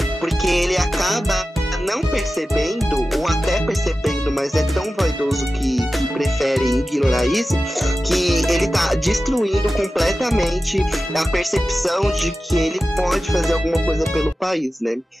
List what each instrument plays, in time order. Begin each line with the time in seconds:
0.00 808-style bass F#1, synth stab E3 D#4 G#4, violin section E5, kick, snare, clap, closed hi-hat
0.31 808-style bass E1, synth stab E3 D#4 G#4, violin section G#5, kick, closed hi-hat
0.47 closed hi-hat
0.62 closed hi-hat
0.78 808-style bass E1, synth stab E3 D#4 G#4, violin section G#5, kick
0.93 violin section E5, cross-stick, snare, clap, closed hi-hat
1.09 synth stab E3 D#4 G#4
1.25 808-style bass E1, violin section E5, closed hi-hat
1.56 808-style bass E1, synth stab E3 D#4 G#4, violin section B4, kick, closed hi-hat
1.87 closed hi-hat
2.03 808-style bass F#1, synth stab E3 D#4 G#4, violin section D#5, kick
2.19 closed hi-hat
2.34 closed hi-hat
2.50 808-style bass G#1, synth stab E3 D#4 G#4, violin section E5, closed hi-hat
2.81 808-style bass E1, synth stab E3 D#4 G#4, violin section G#5, kick, closed hi-hat
2.97 closed hi-hat
3.12 snare, clap, closed hi-hat
3.28 808-style bass G#1, synth stab E3 D#4 G#4, violin section G#5
3.44 violin section E5, cross-stick, snare, closed hi-hat
3.59 synth stab E3 D#4 G#4
3.75 808-style bass G#1, violin section E5, closed hi-hat
4.06 808-style bass A1, synth stab E3 C#4 A4, violin section C#5, kick, closed hi-hat
4.38 closed hi-hat
4.53 808-style bass C#2, synth stab E3 C#4 A4, violin section D#5
4.69 snare, closed hi-hat
4.84 closed hi-hat
5.00 808-style bass B1, synth stab E3 C#4 A4, violin section E5, kick, snare, clap, closed hi-hat
5.31 808-style bass A1, synth stab E3 C#4 A4, violin section F#5, kick, closed hi-hat
5.47 closed hi-hat
5.63 closed hi-hat
5.78 808-style bass A1, synth stab E3 C#4 A4, violin section F#5, kick
5.94 violin section E5, cross-stick, snare, clap, closed hi-hat
6.09 synth stab E3 C#4 A4
6.25 808-style bass A1, violin section E5, closed hi-hat
6.56 808-style bass A1, synth stab E3 C#4 A4, violin section B4, kick, closed hi-hat
6.72 closed hi-hat
6.88 closed hi-hat
7.03 808-style bass B1, synth stab E3 C#4 A4, violin section C#5, kick
7.19 cross-stick, closed hi-hat
7.35 closed hi-hat
7.50 808-style bass C#2, synth stab E3 C#4 A4, violin section E5, closed hi-hat
7.81 808-style bass G#1, synth stab E3 C#4 A4, violin section E5, kick, closed hi-hat
7.97 closed hi-hat
8.12 snare, clap, closed hi-hat
8.28 808-style bass A1, synth stab E3 C#4 A4, violin section D#5
8.44 violin section E5, cross-stick, snare, closed hi-hat
8.59 synth stab E3 C#4 A4, closed hi-hat
8.75 808-style bass A1, violin section C#5, kick, closed hi-hat
9.06 808-style bass E1, synth stab E3 D#4 G#4, violin section B4, kick, closed hi-hat
9.37 closed hi-hat
9.53 808-style bass G#1, synth stab E3 D#4 G#4, violin section D#5
9.69 snare, closed hi-hat
9.84 closed hi-hat
10.00 808-style bass F#1, synth stab E3 D#4 G#4, violin section E5, kick, snare, clap, closed hi-hat
10.31 808-style bass E1, synth stab E3 D#4 G#4, violin section G#5, kick, closed hi-hat
10.46 closed hi-hat
10.62 closed hi-hat
10.78 808-style bass E1, synth stab E3 D#4 G#4, violin section G#5, kick
10.93 violin section E5, cross-stick, snare, clap, closed hi-hat
11.09 synth stab E3 D#4 G#4
11.25 808-style bass E1, violin section E5, closed hi-hat
11.56 808-style bass E1, synth stab E3 D#4 G#4, violin section B4, kick, closed hi-hat
11.87 closed hi-hat
12.03 808-style bass F#1, synth stab E3 D#4 G#4, violin section D#5, kick
12.19 closed hi-hat
12.34 closed hi-hat
12.50 808-style bass G#1, synth stab E3 D#4 G#4, violin section E5, closed hi-hat
12.81 808-style bass E1, synth stab E3 D#4 G#4, violin section G#5, kick, closed hi-hat
12.97 closed hi-hat
13.12 snare, clap, closed hi-hat
13.28 808-style bass G#1, synth stab E3 D#4 G#4, violin section G#5
13.44 violin section E5, cross-stick, snare, closed hi-hat
13.75 808-style bass G#1, synth stab E3 D#4 G#4, violin section E5, closed hi-hat
14.06 808-style bass A1, synth stab E3 C#4 A4, violin section C#5, kick, closed hi-hat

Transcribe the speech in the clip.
Porque ele acaba não percebendo, ou até percebendo, mas é tão vaidoso que, que prefere ignorar isso, que ele está destruindo completamente a percepção de que ele pode fazer alguma coisa pelo país, né?